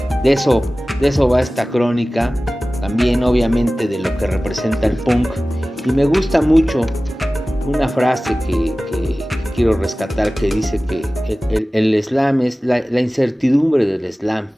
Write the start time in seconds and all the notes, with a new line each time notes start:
Already playing: C2 C3 G3 A#3 D#4 D#5
0.10 A#3 C4 D#4 G4 G5, kick, low conga, shaker
0.25 C#4 A#4, shaker
0.36 D#4 C5 G5, cross-stick, low bongo, low conga, shaker
0.51 A#1 A#3 C4 D#4 G4, cross-stick, low bongo, shaker
0.63 kick, high bongo, shaker
0.78 C#4 A#4, shaker
0.89 C2 A#3 C4 D#4 G4, kick, clap, high bongo, shaker
1.03 D#4 C5, cross-stick, shaker
1.15 D#2 C#3 A#3 C#4 F4 G4, kick, low conga, shaker
1.30 low bongo, shaker
1.42 F4 C#5, cross-stick, open hi-hat, shaker
1.57 low bongo, shaker
2.21 A#1 A#3 C4 C#4 F4 G#4, kick, low conga, shaker
2.35 C4 G#4, shaker
2.47 C#4 A#4 F5, cross-stick, low bongo, low conga, shaker
2.61 A#1 C4 C#4 F4 G#4, cross-stick, low bongo, shaker
2.74 high bongo, shaker
2.88 C4 G#4, shaker
3.00 G#1 C4 C#4 F4 G#4 D#5, kick, clap, high bongo, shaker
3.14 C#4 A#4, cross-stick, shaker
3.26 F1 C3 A#3 C4 D#4 G4, kick, low conga, shaker
3.40 low bongo, shaker
3.53 D#4 C5, cross-stick, shaker
3.67 A#3 C4 D#4 G4 C5, low bongo, shaker
3.78 cross-stick, high bongo, shaker
3.93 C#4 A#4, shaker
4.05 C2 G3 A#3 C4 D#4 G4 D#5, kick, cross-stick, clap, shaker
4.19 D#4 C5, shaker
4.31 A#3 C4 D#4 G4, kick, low conga, shaker
4.46 C#4 A#4, shaker
4.57 D#4 C5 D#5, cross-stick, low bongo, low conga, shaker
4.72 A#1 A#3 C4 D#4 G4, cross-stick, low bongo, shaker
4.84 kick, high bongo, shaker
4.98 C#4 A#4, shaker
5.10 C2 A#3 C4 D#4 G4, kick, clap, high bongo, shaker
5.24 D#4 C5 C#5, cross-stick, shaker
5.36 D#2 C#3 A#3 C#4 F4 G4, low conga, shaker
5.51 low bongo, shaker
5.63 F4 C#5, cross-stick, shaker
5.77 low bongo, shaker
5.89 kick, cross-stick, high bongo, shaker
6.04 C#4 A#4, shaker
6.15 F1 A#3 C#4 F4 G4, cross-stick, clap, shaker
6.30 A#3 G4, shaker
6.41 A#1 C4 C#4 F4 G#4, kick, low conga, shaker
6.56 C4 G#4, shaker
6.68 C#4 A#4 C#5, cross-stick, low bongo, low conga, shaker
6.82 A#1 C4 C#4 F4 G#4, cross-stick, low bongo, shaker
6.95 high bongo, shaker
7.09 C4 G#4, shaker
7.20 G#1 C4 C#4 F4 G#4 D#5, kick, clap, high bongo, shaker
7.35 C#4 A#4, cross-stick, shaker
7.47 F1 A#3 C4 D#4 G4, kick, low conga, shaker
7.61 low bongo, shaker
7.74 D#4 C5 D#5, cross-stick, shaker
7.87 A#3 C4 D#4 G4, low bongo, shaker
7.99 F5, cross-stick, high bongo, shaker
8.14 C#4 A#4, shaker
8.26 C2 C3 G3 A#3 C4 D#4 G4 G5, kick, cross-stick, clap, shaker
8.41 D#4 C5, shaker
8.52 A#3 C4 D#4 G4 C5, kick, low conga, shaker
8.67 C#4 A#4, shaker
8.78 D#4 A#4 C5, cross-stick, low bongo, low conga, shaker
8.93 A#1 A#3 C4 D#4 G4, cross-stick, low bongo, shaker
9.05 kick, high bongo, shaker
9.20 G4 D#5, shaker
9.31 C2 A#3 C4 D#4 G4, kick, clap, high bongo, shaker
9.45 D#4 C5, cross-stick, shaker
9.57 D#2 A#3 C#4 F4 G4, kick, low conga, shaker
9.72 low bongo, shaker
9.84 G4 D#5, cross-stick, open hi-hat, shaker
9.98 low bongo, shaker
10.10 kick, snare, high bongo, shaker
10.25 F4 C#5, snare, shaker
10.36 F1 A#3 C#4 F4 G4, snare, shaker
10.51 C#4 A#4, snare, shaker
10.63 A#1 C4 C#4 F4 G#4 F5, kick, low conga, shaker
10.77 shaker
10.89 F4 C#5, cross-stick, low conga, shaker
11.03 A#1 C4 C#4 F4 G#4, cross-stick, shaker
11.15 G#4 D#5, high bongo, shaker
11.30 shaker
11.41 G#1 C4 C#4 F4 G#4 C#5, kick, high bongo, shaker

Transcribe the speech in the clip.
de eso, de eso va esta crónica, también obviamente de lo que representa el punk y me gusta mucho una frase que, quiero rescatar que dice que el, slam es la, incertidumbre del slam.